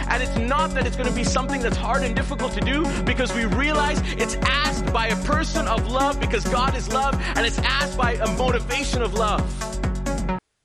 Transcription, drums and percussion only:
0.03 closed hi-hat medium
0.14 open hi-hat loud
0.25 closed hi-hat medium
0.36 kick loud
0.36 closed hi-hat medium
0.48 closed hi-hat medium
0.59 open hi-hat loud
0.70 closed hi-hat medium
0.81 kick loud
0.81 closed hi-hat medium
0.93 closed hi-hat medium
1.04 mid tom medium
1.04 open hi-hat loud
1.16 closed hi-hat medium
1.16 mid tom loud
1.26 kick loud
1.26 closed hi-hat medium
1.38 closed hi-hat medium
1.49 open hi-hat loud
1.61 closed hi-hat medium
1.72 kick loud
1.72 closed hi-hat medium
1.83 closed hi-hat medium
1.94 open hi-hat loud
2.06 closed hi-hat medium
2.17 kick loud
2.17 closed hi-hat medium
2.28 closed hi-hat medium
2.39 open hi-hat loud
2.51 closed hi-hat medium
2.62 kick loud
2.62 closed hi-hat medium
2.74 closed hi-hat medium
2.84 mid tom loud
2.84 open hi-hat loud
2.96 closed hi-hat medium
2.96 mid tom loud
3.07 kick loud
3.07 closed hi-hat medium
3.19 closed hi-hat medium
3.29 open hi-hat loud
3.41 closed hi-hat medium
3.52 kick loud
3.52 closed hi-hat medium
3.64 closed hi-hat medium
3.75 open hi-hat loud
3.86 closed hi-hat medium
3.97 kick loud
3.97 closed hi-hat medium
3.97 shaker soft
4.09 closed hi-hat medium
4.09 shaker soft
4.20 open hi-hat loud
4.20 shaker medium
4.32 closed hi-hat medium
4.32 shaker soft
4.42 kick loud
4.42 closed hi-hat medium
4.42 shaker soft
4.54 closed hi-hat medium
4.65 mid tom medium
4.65 open hi-hat loud
4.65 shaker medium
4.77 closed hi-hat medium
4.77 mid tom loud
4.77 shaker soft
4.87 kick loud
4.87 closed hi-hat medium
4.87 shaker soft
4.99 closed hi-hat medium
5.10 open hi-hat loud
5.10 shaker medium
5.22 closed hi-hat medium
5.22 shaker soft
5.32 kick loud
5.32 closed hi-hat medium
5.32 shaker soft
5.44 closed hi-hat medium
5.55 open hi-hat loud
5.55 shaker medium
5.67 closed hi-hat medium
5.67 shaker soft
5.78 kick loud
5.78 closed hi-hat medium
5.78 shaker soft
5.89 closed hi-hat medium
5.89 shaker soft
6.00 open hi-hat loud
6.00 shaker medium
6.12 closed hi-hat medium
6.12 shaker soft
6.23 kick loud
6.23 closed hi-hat medium
6.23 shaker soft
6.34 closed hi-hat medium
6.45 mid tom medium
6.45 open hi-hat loud
6.45 shaker medium
6.57 closed hi-hat medium
6.57 mid tom medium
6.57 shaker soft
6.68 kick loud
6.68 closed hi-hat medium
6.68 shaker soft
6.79 closed hi-hat medium
6.90 open hi-hat loud
6.90 shaker medium
7.02 closed hi-hat medium
7.02 shaker soft
7.13 kick loud
7.13 closed hi-hat medium
7.13 shaker soft
7.25 closed hi-hat medium
7.36 open hi-hat loud
7.36 shaker medium
7.47 closed hi-hat medium
7.47 shaker soft
7.58 kick loud
7.58 closed hi-hat medium
7.58 shaker soft
7.70 closed hi-hat medium
7.70 shaker soft
7.81 open hi-hat loud
7.81 shaker medium
7.92 closed hi-hat medium
7.92 shaker soft
8.03 kick loud
8.03 closed hi-hat medium
8.03 shaker soft
8.15 closed hi-hat medium
8.26 mid tom medium
8.26 open hi-hat loud
8.26 shaker medium
8.37 closed hi-hat medium
8.37 mid tom medium
8.37 shaker soft
8.48 kick loud
8.48 closed hi-hat medium
8.48 shaker soft
8.60 closed hi-hat medium
8.71 open hi-hat loud
8.71 shaker medium
8.83 closed hi-hat medium
8.83 shaker soft
8.93 kick loud
8.93 closed hi-hat medium
8.93 shaker soft
9.05 closed hi-hat medium
9.16 open hi-hat loud
9.16 shaker medium
9.28 closed hi-hat medium
9.28 shaker soft
9.38 kick loud
9.38 closed hi-hat medium
9.38 shaker soft
9.50 closed hi-hat medium
9.50 shaker soft
9.61 open hi-hat loud
9.61 shaker medium
9.73 closed hi-hat medium
9.73 shaker soft
9.84 kick loud
9.84 closed hi-hat medium
9.84 shaker soft
9.95 closed hi-hat medium
10.06 mid tom medium
10.06 open hi-hat loud
10.06 shaker medium
10.18 closed hi-hat medium
10.18 mid tom medium
10.18 shaker soft

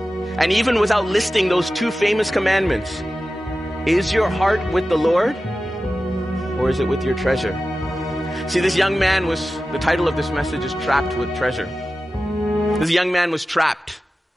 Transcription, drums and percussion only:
0.70 taiko soft
2.67 taiko medium
3.47 taiko medium
4.06 taiko medium
4.65 taiko medium
5.05 taiko high medium
5.25 taiko high medium
5.44 taiko low-mid medium
5.65 taiko low medium
5.85 taiko medium
6.63 taiko medium
7.22 taiko medium
7.82 taiko medium
9.00 taiko medium
9.78 taiko medium
10.38 taiko medium
10.96 taiko medium
12.14 taiko medium

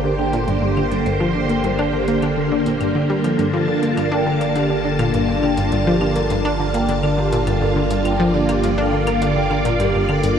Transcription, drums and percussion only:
0.19 claves soft
0.33 closed hi-hat medium
0.48 closed hi-hat medium
0.77 claves medium
0.92 closed hi-hat medium
1.06 closed hi-hat soft
1.21 claves soft
1.49 closed hi-hat medium
1.64 closed hi-hat soft
1.79 claves medium
2.08 closed hi-hat medium
2.22 closed hi-hat soft
2.22 claves soft
2.66 closed hi-hat medium
2.81 closed hi-hat soft
2.81 claves medium
3.24 closed hi-hat medium
3.24 claves soft
3.39 closed hi-hat soft
3.39 claves soft
3.83 closed hi-hat medium
3.97 closed hi-hat soft
3.97 claves medium
4.41 closed hi-hat medium
4.41 claves soft
4.56 closed hi-hat soft
4.99 closed hi-hat medium
4.99 claves medium
5.14 closed hi-hat soft
5.43 claves soft
5.57 closed hi-hat medium
5.72 closed hi-hat soft
6.01 claves medium
6.16 closed hi-hat medium
6.30 closed hi-hat soft
6.45 claves soft
6.74 closed hi-hat medium
6.89 closed hi-hat soft
7.03 claves medium
7.33 closed hi-hat medium
7.47 closed hi-hat soft
7.47 claves soft
7.91 closed hi-hat medium
8.05 closed hi-hat soft
8.05 claves medium
8.49 closed hi-hat medium
8.49 claves soft
8.64 closed hi-hat soft
9.07 closed hi-hat medium
9.07 claves medium
9.22 closed hi-hat soft
9.51 claves soft
9.65 closed hi-hat medium
9.80 closed hi-hat soft
10.09 claves medium
10.23 closed hi-hat medium

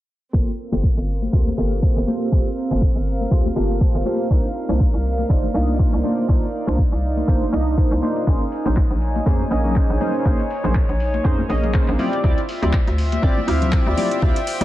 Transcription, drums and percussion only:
0.34 kick loud
0.48 closed hi-hat soft
0.72 closed hi-hat medium
0.72 high conga medium
0.83 kick loud
0.97 closed hi-hat soft
1.22 closed hi-hat medium
1.22 high conga medium
1.33 kick loud
1.47 high conga medium
1.72 closed hi-hat medium
1.83 kick loud
2.08 high conga medium
2.21 closed hi-hat medium
2.32 kick loud
2.46 closed hi-hat soft
2.71 closed hi-hat medium
2.71 high conga medium
2.82 kick loud
2.96 closed hi-hat soft
3.21 closed hi-hat medium
3.21 high conga medium
3.31 kick loud
3.46 high conga medium
3.70 closed hi-hat medium
3.81 kick loud
4.05 high conga medium
4.20 closed hi-hat medium
4.30 kick loud
4.45 closed hi-hat soft
4.69 closed hi-hat medium
4.69 high conga medium
4.80 kick loud
4.94 closed hi-hat soft
5.19 closed hi-hat medium
5.19 high conga medium
5.30 kick loud
5.44 high conga medium
5.68 closed hi-hat medium
5.79 kick loud
6.04 high conga medium
6.18 closed hi-hat medium
6.29 kick loud
6.43 closed hi-hat soft
6.68 closed hi-hat medium
6.68 high conga medium
6.78 kick loud
6.92 closed hi-hat soft
7.17 closed hi-hat medium
7.17 high conga medium
7.28 kick loud
7.42 high conga medium
7.67 closed hi-hat medium
7.78 kick loud
8.02 high conga medium
8.16 closed hi-hat medium
8.27 kick loud
8.41 closed hi-hat soft
8.52 open hi-hat loud
8.65 closed hi-hat medium
8.65 high conga medium
8.65 low conga medium
8.76 kick loud
8.76 clap loud
8.91 closed hi-hat soft
9.02 open hi-hat medium
9.16 closed hi-hat medium
9.16 high conga medium
9.26 kick loud
9.40 high conga medium
9.51 open hi-hat loud
9.65 closed hi-hat medium
9.65 low conga medium
9.76 kick loud
9.76 clap loud
10.00 open hi-hat medium
10.00 high conga medium
10.00 low conga medium
10.15 closed hi-hat medium
10.26 kick loud
10.40 closed hi-hat soft
10.50 open hi-hat loud
10.64 closed hi-hat medium
10.64 high conga medium
10.64 low conga medium
10.75 kick loud
10.75 clap loud
10.89 closed hi-hat medium
11.00 open hi-hat medium
11.14 closed hi-hat medium
11.14 high conga medium
11.25 kick loud
11.39 high conga medium
11.50 open hi-hat loud
11.64 closed hi-hat medium
11.64 low conga medium
11.74 kick loud
11.74 clap loud
11.88 clap soft
11.99 open hi-hat medium
11.99 high conga medium
11.99 low conga medium
12.13 closed hi-hat medium
12.24 kick loud
12.38 closed hi-hat soft
12.49 open hi-hat loud
12.62 closed hi-hat medium
12.62 high conga medium
12.62 low conga medium
12.73 kick loud
12.73 clap loud
12.88 closed hi-hat medium
12.98 open hi-hat medium
13.12 closed hi-hat medium
13.12 high conga medium
13.23 kick loud
13.38 high conga medium
13.48 open hi-hat loud
13.62 closed hi-hat medium
13.62 low conga medium
13.72 kick loud
13.72 clap loud
13.97 open hi-hat medium
13.97 high conga medium
13.97 low conga medium
14.11 closed hi-hat medium
14.22 kick loud
14.36 closed hi-hat medium
14.47 open hi-hat loud
14.61 closed hi-hat medium
14.61 high conga medium
14.61 low conga medium

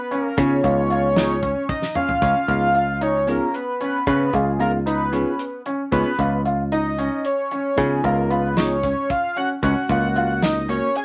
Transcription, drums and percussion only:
0.11 closed hi-hat medium
0.38 kick loud
0.38 closed hi-hat medium
0.64 kick medium
0.64 closed hi-hat medium
0.90 closed hi-hat medium
1.16 snare loud
1.16 closed hi-hat medium
1.43 kick medium
1.43 closed hi-hat medium
1.69 kick medium
1.69 high tom medium
1.82 snare medium
1.95 mid tom medium
2.09 floor tom medium
2.22 kick medium
2.22 closed hi-hat medium
2.22 shaker soft
2.48 kick medium
2.48 closed hi-hat soft
2.75 closed hi-hat soft
3.01 closed hi-hat medium
3.27 closed hi-hat medium
3.27 shaker soft
3.54 closed hi-hat medium
3.81 closed hi-hat medium
4.07 kick medium
4.07 closed hi-hat medium
4.07 shaker medium
4.33 kick medium
4.33 closed hi-hat medium
4.60 closed hi-hat soft
4.87 closed hi-hat medium
5.13 closed hi-hat medium
5.13 shaker soft
5.39 closed hi-hat medium
5.66 closed hi-hat soft
5.92 kick medium
5.92 closed hi-hat medium
5.92 shaker medium
6.19 kick medium
6.19 closed hi-hat medium
6.46 closed hi-hat soft
6.72 closed hi-hat medium
6.98 closed hi-hat medium
6.98 shaker soft
7.25 closed hi-hat medium
7.51 closed hi-hat soft
7.78 kick medium
7.78 closed hi-hat medium
7.78 shaker soft
8.04 kick medium
8.04 closed hi-hat medium
8.31 closed hi-hat soft
8.57 snare medium
8.57 closed hi-hat medium
8.83 kick medium
8.83 closed hi-hat medium
8.83 shaker soft
9.10 kick medium
9.10 closed hi-hat medium
9.37 closed hi-hat soft
9.63 kick medium
9.63 closed hi-hat medium
9.63 shaker soft
9.89 kick medium
9.89 closed hi-hat medium
10.16 closed hi-hat medium
10.43 snare medium
10.43 closed hi-hat medium
10.69 closed hi-hat medium
10.69 shaker soft
10.95 closed hi-hat medium

